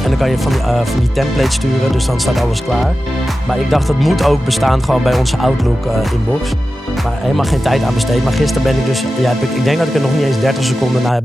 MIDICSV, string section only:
0, 0, Header, 1, 2, 480
1, 0, Start_track
1, 0, Key_signature, 0, "minor"
1, 0, Tempo, 461538
1, 62, Time_signature, 4, 2, 24, 8
1, 11533, End_track
2, 0, Start_track
2, 0, Title_t, "String section"
2, 0, Program_c, 0, 48
2, 61, Note_on_c, 0, 84, 92
2, 62, Note_on_c, 0, 69, 79
2, 62, Note_on_c, 0, 72, 72
2, 62, Note_on_c, 0, 76, 74
2, 1963, Note_off_c, 0, 69, 0
2, 1963, Note_off_c, 0, 72, 0
2, 1963, Note_off_c, 0, 76, 0
2, 1985, Note_on_c, 0, 67, 77
2, 1985, Note_on_c, 0, 72, 74
2, 1985, Note_on_c, 0, 76, 72
2, 3884, Note_off_c, 0, 67, 0
2, 3884, Note_off_c, 0, 72, 0
2, 3901, Note_on_c, 0, 69, 79
2, 3902, Note_on_c, 0, 72, 72
2, 5780, Note_off_c, 0, 84, 0
2, 5785, Note_off_c, 0, 76, 0
2, 5803, Note_off_c, 0, 69, 0
2, 5803, Note_off_c, 0, 72, 0
2, 5823, Note_on_c, 0, 67, 77
2, 5823, Note_on_c, 0, 83, 86
2, 5824, Note_on_c, 0, 71, 73
2, 5824, Note_on_c, 0, 74, 73
2, 7724, Note_off_c, 0, 67, 0
2, 7724, Note_off_c, 0, 71, 0
2, 7724, Note_off_c, 0, 74, 0
2, 7724, Note_off_c, 0, 83, 0
2, 7745, Note_on_c, 0, 69, 71
2, 7745, Note_on_c, 0, 72, 72
2, 7745, Note_on_c, 0, 76, 86
2, 7746, Note_on_c, 0, 57, 75
2, 11533, Note_off_c, 0, 57, 0
2, 11533, Note_off_c, 0, 69, 0
2, 11533, Note_off_c, 0, 72, 0
2, 11533, Note_off_c, 0, 76, 0
2, 11533, End_track
0, 0, End_of_file